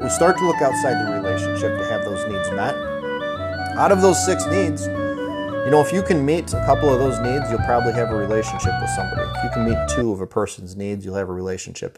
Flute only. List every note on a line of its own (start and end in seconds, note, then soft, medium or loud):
0.01 0.19 E5 medium
0.17 0.35 F#5 loud
0.35 0.55 B5 loud
0.53 0.68 A5 medium
0.69 0.88 A5 medium
0.86 1.05 F#5 medium
1.05 1.22 E5 medium
1.22 1.40 D5 medium
1.40 1.58 D5 medium
1.60 1.78 C#5 medium
1.76 2.08 D5 medium
2.10 2.15 C#5 medium
2.14 2.31 D5 medium
2.32 2.53 D5 medium
2.52 2.69 B4 medium
2.67 2.86 D5 medium
2.84 3.01 C#5 medium
3.02 3.18 B4 medium
3.20 3.36 D5 medium
3.39 3.55 E5 medium
3.58 3.72 F#5 medium
3.76 3.90 G5 medium
3.94 4.31 F#5 medium
4.29 4.48 E5 medium
4.46 4.63 D5 medium
4.80 5.00 D5 medium
4.98 5.15 C#5 medium
5.17 5.30 B4 medium
5.28 5.35 E5 medium
5.33 5.49 D5 medium
5.51 6.17 C#5 medium
6.52 6.75 E5 medium
6.73 6.93 D5 medium
6.92 7.07 C#5 medium
7.06 7.27 E5 medium
7.25 7.43 F#5 medium
7.42 7.57 E5 medium
7.58 7.75 G5 medium
7.78 7.93 F#5 medium
7.93 8.13 E5 medium
8.11 8.29 C#5 medium
8.29 8.44 C#5 medium
8.45 8.61 G5 medium
8.63 8.80 F#5 medium
8.81 9.01 G5 medium
8.99 9.16 F#5 medium
9.16 9.22 D5 medium
9.36 9.50 F#5 loud
9.50 9.67 E5 medium
9.70 9.87 E5 loud
9.88 10.02 D5 medium